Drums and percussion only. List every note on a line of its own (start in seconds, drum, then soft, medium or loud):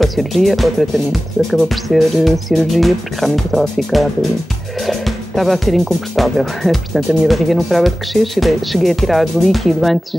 0.02 kick loud
0.02 closed hi-hat medium
0.02 muted conga soft
0.17 closed hi-hat soft
0.17 muted conga soft
0.31 closed hi-hat medium
0.31 high conga medium
0.45 closed hi-hat medium
0.45 high conga medium
0.59 kick loud
0.59 snare loud
0.59 clap medium
0.59 muted conga soft
0.74 closed hi-hat medium
0.74 muted conga soft
0.88 open hi-hat medium
0.88 high conga medium
0.88 low conga medium
1.02 closed hi-hat medium
1.15 kick loud
1.15 closed hi-hat medium
1.30 closed hi-hat soft
1.30 muted conga soft
1.43 closed hi-hat medium
1.43 high conga medium
1.58 closed hi-hat soft
1.71 kick loud
1.71 snare loud
1.71 clap loud
1.71 high conga medium
1.85 closed hi-hat soft
1.85 muted conga soft
1.85 low conga medium
1.99 snare soft
1.99 open hi-hat medium
1.99 low conga medium
2.14 closed hi-hat soft
2.27 kick loud
2.27 closed hi-hat medium
2.42 closed hi-hat soft
2.42 muted conga soft
2.55 closed hi-hat medium
2.55 high conga medium
2.69 closed hi-hat medium
2.69 high conga loud
2.83 kick loud
2.83 snare loud
2.83 clap medium
2.98 closed hi-hat medium
2.98 muted conga soft
3.11 open hi-hat medium
3.11 high conga medium
3.11 low conga medium
3.25 closed hi-hat medium
3.38 kick loud
3.38 closed hi-hat medium
3.38 muted conga soft
3.53 closed hi-hat soft
3.53 muted conga soft
3.67 closed hi-hat medium
3.67 high conga medium
3.81 closed hi-hat medium
3.94 kick loud
3.94 snare loud
3.94 clap loud
3.94 muted conga soft
3.94 high conga medium
4.09 closed hi-hat soft
4.09 muted conga soft
4.09 low conga medium
4.23 snare soft
4.23 closed hi-hat medium
4.23 low conga medium
4.37 closed hi-hat soft
4.50 kick loud
4.50 closed hi-hat medium
4.65 closed hi-hat soft
4.79 closed hi-hat medium
4.79 high conga medium
4.92 closed hi-hat medium
4.92 high conga medium
5.07 kick loud
5.07 snare loud
5.07 clap medium
5.21 closed hi-hat medium
5.21 muted conga soft
5.35 open hi-hat medium
5.35 high conga medium
5.35 low conga medium
5.49 closed hi-hat medium
5.62 kick loud
5.62 closed hi-hat medium
5.62 muted conga soft
5.79 closed hi-hat soft
5.91 closed hi-hat medium
5.91 high conga medium
6.05 closed hi-hat medium
6.19 kick loud
6.19 snare loud
6.19 clap medium
6.19 high conga medium
6.32 closed hi-hat soft
6.32 muted conga soft
6.32 low conga medium
6.47 snare soft
6.47 closed hi-hat medium
6.47 low conga medium
6.61 closed hi-hat soft
6.74 kick loud
6.74 closed hi-hat medium
6.74 muted conga soft
6.89 closed hi-hat soft
6.89 muted conga soft
7.03 closed hi-hat medium
7.03 high conga medium
7.16 closed hi-hat medium
7.16 high conga loud
7.30 kick loud
7.30 snare loud
7.30 clap medium
7.30 muted conga soft
7.45 closed hi-hat medium
7.45 muted conga soft
7.59 open hi-hat medium
7.59 high conga medium
7.59 low conga medium
7.73 closed hi-hat medium
7.86 kick loud
7.86 closed hi-hat medium
8.01 closed hi-hat soft
8.01 muted conga soft
8.14 closed hi-hat medium
8.14 high conga medium
8.29 closed hi-hat medium
8.42 kick loud
8.42 snare loud
8.42 clap loud
8.42 muted conga soft
8.42 high conga medium
8.56 closed hi-hat soft
8.56 low conga medium
8.70 closed hi-hat medium
8.70 low conga medium
8.85 closed hi-hat soft
8.98 kick loud
8.98 closed hi-hat medium
8.98 muted conga soft
9.13 closed hi-hat soft
9.13 muted conga soft
9.26 closed hi-hat medium
9.26 high conga medium
9.40 closed hi-hat medium
9.40 high conga loud
9.54 kick loud
9.54 snare loud
9.54 clap medium
9.54 muted conga soft
9.69 closed hi-hat medium
9.69 muted conga soft
9.83 open hi-hat medium
9.83 high conga medium
9.83 low conga medium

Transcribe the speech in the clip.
ou cirurgia ou tratamento. Acabou por ser uh, cirurgia porque realmente estava a ficar... Uh, estava a ser incomportável. Portanto, a minha barriga não parava de crescer. Cheguei a tirar líquido antes